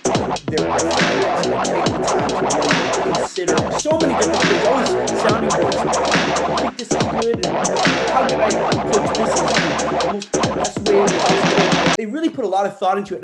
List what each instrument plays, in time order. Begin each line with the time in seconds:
0.05 wobble bass B1, shaker
0.15 kick, closed hi-hat
0.26 wobble bass B1
0.36 closed hi-hat
0.48 kick
0.58 wobble bass E2, closed hi-hat
0.79 shaker
0.91 closed hi-hat
0.93 closed hi-hat
0.97 wobble bass A1, snare, clap, closed hi-hat
1.00 closed hi-hat
1.22 closed hi-hat
1.43 wobble bass B1, closed hi-hat
1.65 wobble bass F#1, closed hi-hat, shaker
1.86 wobble bass B1, kick, closed hi-hat
1.98 wobble bass B1
2.08 closed hi-hat, shaker
2.19 kick
2.29 closed hi-hat
2.41 wobble bass B1
2.50 shaker
2.62 closed hi-hat
2.65 closed hi-hat
2.69 snare, clap, closed hi-hat
2.72 closed hi-hat
2.84 wobble bass B1
2.93 closed hi-hat, shaker
3.05 wobble bass B1
3.15 closed hi-hat
3.36 closed hi-hat
3.48 wobble bass B1, shaker
3.58 kick, closed hi-hat
3.69 wobble bass B1
3.79 closed hi-hat, shaker
3.91 kick
4.00 wobble bass E2, closed hi-hat
4.22 shaker
4.34 closed hi-hat
4.36 closed hi-hat
4.40 wobble bass B1, snare, clap, closed hi-hat
4.65 closed hi-hat
4.86 closed hi-hat
5.08 wobble bass A1, closed hi-hat, shaker
5.19 closed hi-hat
5.29 wobble bass D2, kick, closed hi-hat
5.41 wobble bass D2
5.50 closed hi-hat, shaker
5.62 kick
5.72 closed hi-hat
5.84 wobble bass D2
5.93 shaker
6.05 closed hi-hat
6.08 closed hi-hat
6.12 snare, clap, closed hi-hat
6.15 closed hi-hat
6.26 wobble bass D2
6.36 closed hi-hat, shaker
6.48 wobble bass D2
6.58 closed hi-hat
6.79 closed hi-hat
6.91 wobble bass D2, shaker
7.00 kick, closed hi-hat
7.12 wobble bass D2
7.22 closed hi-hat
7.34 kick
7.43 wobble bass F#1, closed hi-hat
7.65 shaker
7.76 closed hi-hat
7.79 closed hi-hat
7.83 wobble bass C2, snare, clap, closed hi-hat
7.86 closed hi-hat
8.08 closed hi-hat
8.29 wobble bass D2, closed hi-hat
8.50 wobble bass A1, closed hi-hat, shaker
8.72 wobble bass D2, kick, closed hi-hat
8.84 wobble bass D2
8.93 closed hi-hat, shaker
9.05 kick
9.15 closed hi-hat
9.26 wobble bass D2
9.36 shaker
9.48 closed hi-hat
9.50 closed hi-hat
9.54 snare, clap, closed hi-hat
9.58 closed hi-hat
9.69 wobble bass D2
9.79 closed hi-hat, shaker
9.91 wobble bass D2
10.00 closed hi-hat
10.22 closed hi-hat
10.34 wobble bass D2, shaker
10.43 kick, closed hi-hat
10.55 wobble bass D2
10.65 closed hi-hat, shaker
10.76 kick
10.86 wobble bass F#1, closed hi-hat
11.08 snare, shaker
11.19 closed hi-hat
11.22 closed hi-hat
11.26 wobble bass A1, snare, closed hi-hat
11.29 closed hi-hat
11.43 snare
11.50 wobble bass F#1, closed hi-hat
11.58 snare
11.72 wobble bass D2, snare, closed hi-hat
11.86 snare